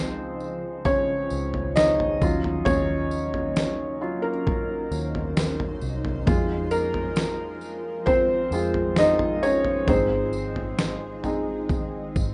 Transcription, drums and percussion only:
0.40 tambourine soft
0.85 kick medium
0.85 floor tom medium
0.85 tambourine soft
1.30 tambourine medium
1.54 floor tom medium
1.76 snare loud
1.76 tambourine medium
2.00 floor tom medium
2.22 kick loud
2.22 tambourine soft
2.44 floor tom medium
2.66 floor tom loud
2.66 tambourine soft
3.11 tambourine medium
3.34 floor tom medium
3.56 snare loud
3.56 tambourine medium
4.47 kick medium
4.47 floor tom medium
4.92 tambourine medium
5.15 floor tom medium
5.37 snare loud
5.37 tambourine medium
5.60 floor tom medium
5.82 tambourine soft
6.05 floor tom medium
6.27 kick loud
6.27 floor tom loud
6.27 tambourine soft
6.71 tambourine medium
6.94 floor tom medium
7.16 snare loud
7.16 tambourine medium
7.61 tambourine soft
8.06 kick medium
8.06 floor tom medium
8.06 tambourine soft
8.52 tambourine medium
8.74 floor tom medium
8.96 snare loud
8.96 tambourine medium
9.19 floor tom medium
9.43 tambourine medium
9.65 floor tom medium
9.88 kick loud
9.88 floor tom loud
9.88 tambourine soft
10.33 tambourine soft
10.56 floor tom medium
10.79 snare loud
10.79 tambourine medium
11.24 floor tom medium
11.24 tambourine soft
11.69 kick medium
11.69 floor tom medium
11.69 tambourine soft
12.16 kick medium
12.16 tambourine medium

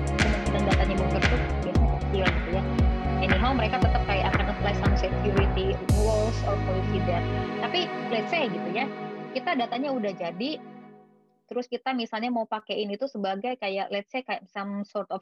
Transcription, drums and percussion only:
0.07 closed hi-hat soft
0.20 kick loud
0.20 clap loud
0.20 closed hi-hat medium
0.33 closed hi-hat soft
0.46 closed hi-hat medium
0.59 closed hi-hat soft
0.72 kick loud
0.72 clap medium
0.72 closed hi-hat medium
0.85 closed hi-hat soft
0.98 closed hi-hat medium
1.11 closed hi-hat soft
1.23 kick loud
1.23 clap loud
1.23 closed hi-hat medium
1.37 closed hi-hat soft
1.49 closed hi-hat soft
1.62 closed hi-hat soft
1.75 kick loud
1.75 closed hi-hat medium
1.88 closed hi-hat soft
2.01 closed hi-hat medium
2.14 closed hi-hat soft
2.27 kick loud
2.27 clap loud
2.27 closed hi-hat medium
2.40 closed hi-hat soft
2.53 closed hi-hat medium
2.66 closed hi-hat soft
2.79 kick loud
2.79 closed hi-hat medium
2.92 closed hi-hat soft
3.05 closed hi-hat medium
3.18 closed hi-hat soft
3.30 kick loud
3.30 clap loud
3.30 closed hi-hat medium
3.43 closed hi-hat soft
3.56 closed hi-hat soft
3.69 closed hi-hat soft
3.82 kick loud
3.82 closed hi-hat medium
3.95 closed hi-hat soft
4.08 closed hi-hat medium
4.21 closed hi-hat soft
4.34 kick loud
4.34 clap loud
4.60 closed hi-hat medium
4.86 kick loud
4.86 clap medium
5.12 closed hi-hat medium
5.37 kick loud
5.37 clap loud
5.89 kick loud
5.89 crash medium

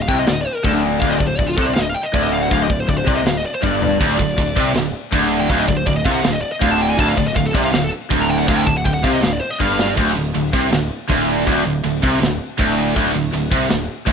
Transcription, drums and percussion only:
0.08 kick loud
0.27 snare loud
0.27 china medium
0.64 kick loud
0.64 china medium
1.02 kick loud
1.02 china medium
1.02 crash loud
1.20 kick medium
1.39 kick loud
1.39 china medium
1.58 kick loud
1.76 snare loud
1.76 china medium
2.14 kick loud
2.14 china medium
2.51 kick loud
2.51 china medium
2.70 kick loud
2.89 kick loud
2.89 china medium
3.07 kick loud
3.26 snare loud
3.26 china medium
3.63 kick medium
3.82 floor tom loud
4.01 kick loud
4.01 china medium
4.01 crash loud
4.19 kick medium
4.38 kick loud
4.38 china medium
4.57 kick loud
4.75 snare loud
4.75 china medium
5.12 kick loud
5.12 china medium
5.50 kick loud
5.50 china medium
5.68 kick medium
5.87 kick loud
5.87 china medium
6.05 kick loud
6.24 snare loud
6.24 china medium
6.62 kick loud
6.62 china medium
6.99 kick loud
6.99 china medium
6.99 crash loud
7.17 kick medium
7.36 kick loud
7.36 china medium
7.55 kick loud
7.73 snare loud
7.73 china medium
8.11 kick loud
8.11 china medium
8.48 kick loud
8.48 china medium
8.67 kick medium
8.85 kick medium
8.85 china medium
9.04 kick loud
9.23 snare loud
9.23 china medium
9.60 kick medium
9.79 snare loud
9.97 kick medium
9.97 crash loud
9.97 china medium
10.35 china medium
10.53 kick loud
10.72 snare loud
10.72 china medium
11.10 kick loud
11.10 china medium
11.47 kick medium
11.47 china medium
11.85 china medium
12.03 kick loud
12.23 snare loud
12.23 china medium
12.59 kick loud
12.59 china medium
12.96 kick loud
12.96 crash loud
12.96 china medium
13.34 china medium
13.52 kick loud
13.70 snare loud
13.70 china medium
14.07 kick loud
14.07 china medium

